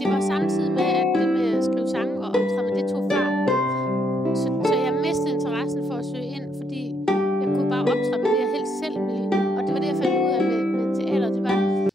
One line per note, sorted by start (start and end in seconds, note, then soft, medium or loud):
0.05 2.31 G2 soft
0.05 0.74 G4 soft
0.41 1.00 E3 soft
0.76 1.37 C4 soft
0.76 1.13 F#4 medium
1.14 1.78 G3 soft
1.14 2.31 E4 medium
1.53 2.19 C4 soft
1.94 2.35 G3 soft
2.34 3.44 G2 medium
2.34 3.06 B4 medium
2.72 3.10 G3 soft
3.10 3.44 G3 soft
3.10 3.45 D4 soft
3.10 3.45 D5 medium
3.47 4.60 C3 medium
3.47 4.62 C5 medium
3.86 4.24 G3 soft
4.25 4.62 G3 soft
4.25 4.61 E4 soft
4.60 7.02 D3 soft
4.60 7.03 F#3 soft
4.60 7.04 D4 soft
4.65 6.64 A4 soft
7.08 9.28 G2 soft
7.08 7.82 G4 medium
7.47 8.08 D3 soft
7.85 8.45 B3 soft
7.85 8.21 B4 medium
8.23 8.82 G4 soft
8.23 9.29 A4 medium
8.59 9.18 B3 soft
8.96 9.32 G3 soft
9.32 11.46 G2 soft
9.32 10.00 G4 medium
9.68 10.26 E3 soft
10.03 10.61 C4 soft
10.03 10.38 F#4 medium
10.39 10.97 G3 soft
10.39 11.46 E4 medium
10.74 11.34 C4 soft
11.11 11.49 G3 soft
11.49 11.89 G2 medium
11.49 11.89 G4 medium
11.86 11.89 G3 soft